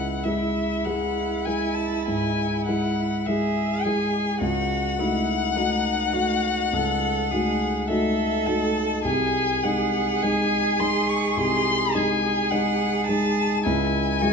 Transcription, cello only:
0.00 3.28 E4 medium
3.26 4.40 G#4 medium
4.40 5.00 F#4 medium
4.99 5.58 E4 medium
5.56 6.15 D#4 medium
6.14 6.75 F#4 medium
6.74 7.33 A4 medium
7.31 7.89 G#4 medium
7.90 9.03 A4 medium
9.06 13.62 G#4 medium
13.64 14.23 E4 medium
14.21 14.32 F#4 medium

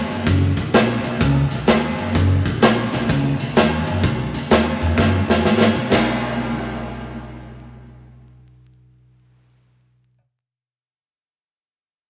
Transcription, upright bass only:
0.10 0.23 F#2 medium
0.27 0.50 F#1 loud
0.57 0.70 A#1 medium
0.74 0.97 A#1 medium
1.04 1.17 B1 medium
1.21 1.44 C#2 loud
1.52 1.64 B1 medium
1.68 1.91 D#2 loud
1.99 2.11 F#2 medium
2.15 2.38 F#1 loud
2.46 2.58 A#1 medium
2.62 2.85 A#1 medium
2.93 3.05 B1 medium
3.09 3.32 C#2 loud
3.40 3.53 B1 medium
3.57 3.79 D#2 loud
3.87 4.00 F#2 medium
4.04 4.26 B1 loud
4.34 4.46 D#2 medium
4.51 4.74 D#2 medium
4.81 4.93 E2 medium
4.98 5.20 F#2 loud
5.28 5.40 E2 medium
5.44 5.67 G#2 medium
5.75 5.87 B2 medium
5.92 10.17 B1 loud

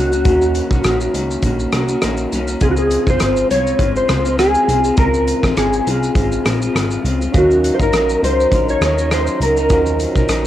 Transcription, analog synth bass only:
0.00 0.27 C#2 medium
0.25 0.62 D#2 loud
0.71 0.81 C2 medium
0.84 1.08 A#1 loud
1.14 1.38 C#2 loud
1.43 1.67 A#1 medium
1.73 1.97 C2 medium
2.03 2.27 A#1 loud
2.32 2.56 C2 medium
2.61 2.98 C#2 loud
3.07 3.18 F#1 medium
3.21 3.45 G#1 medium
3.50 3.74 C2 loud
3.79 4.03 G#1 medium
4.09 4.57 C#2 medium
4.68 4.92 C2 medium
4.98 5.34 C#2 loud
5.43 5.54 A#1 medium
5.57 5.81 G#1 medium
5.87 6.10 C2 loud
6.15 6.39 G#1 medium
6.46 6.69 A#1 medium
6.75 6.99 G#1 medium
7.04 7.28 C#2 medium
7.34 7.71 D#2 loud
7.80 7.90 G#1 medium
7.93 8.17 A#1 medium
8.23 8.46 C#2 loud
8.52 8.76 A#1 loud
8.81 9.29 D#2 medium
9.40 9.72 C#2 medium
9.70 10.07 D#2 loud
10.16 10.26 C2 medium
10.29 10.47 A#1 medium

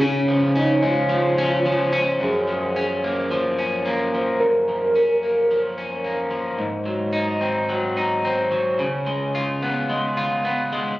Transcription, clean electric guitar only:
0.00 2.20 C#3 loud
0.00 0.55 C#4 medium
0.28 1.09 F3 medium
0.55 1.38 C#4 medium
0.83 2.25 G#3 medium
1.09 1.65 F3 medium
1.38 1.92 C#4 medium
1.66 2.47 F3 medium
1.93 2.76 C#4 medium
2.20 4.39 F#2 medium
2.48 3.30 F3 soft
2.76 3.57 C#4 medium
3.04 3.84 A#3 soft
3.31 4.13 F3 medium
3.59 4.94 C#4 medium
3.86 5.22 A#3 medium
4.14 4.67 F3 medium
4.40 6.58 F#2 medium
4.68 5.50 F3 medium
4.95 5.77 C#4 medium
5.23 6.03 A#3 soft
5.51 6.30 F3 medium
5.78 6.66 C#4 medium
6.04 6.65 A#3 medium
6.31 6.65 F3 medium
6.58 8.79 G#2 medium
6.85 7.68 F#3 soft
7.13 7.96 D#4 medium
7.41 8.24 C4 soft
7.69 8.50 F#3 medium
7.97 8.86 D#4 medium
8.25 8.86 C4 medium
8.51 8.85 F#3 medium
8.79 11.00 C#3 medium
9.06 9.88 G#3 soft
9.35 10.17 F4 medium
9.62 10.43 B3 medium
9.89 10.71 G#3 medium
10.17 11.00 F4 medium
10.45 11.00 B3 medium
10.73 11.00 G#3 medium

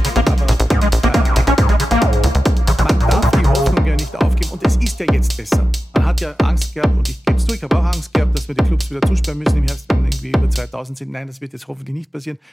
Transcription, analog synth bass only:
0.16 0.23 A#1 medium
0.48 0.56 A#1 medium
0.60 0.66 A#1 medium
0.92 0.99 A#1 medium
1.03 1.10 A#1 medium
1.36 1.43 A#1 medium
1.47 1.54 A#1 medium
1.69 1.76 A#1 medium
1.91 1.98 A#1 medium
2.24 2.31 C#2 medium
2.35 2.42 C#2 medium
2.67 2.75 A#1 medium
2.79 2.85 A#1 medium
3.11 3.18 C2 medium
3.22 3.29 C2 medium
3.44 3.51 A#1 medium
3.66 3.73 A#1 medium

